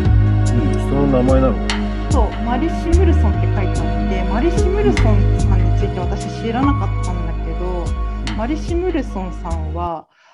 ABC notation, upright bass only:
X:1
M:4/4
L:1/8
Q:"Swing 16ths" 1/4=73
K:G#dor
V:1 name="Upright bass" clef=bass
G,,,6- G,,, D,, | G,,,4 G,,, G,,, B,,,2 | G,,,6- G,,, D,, |]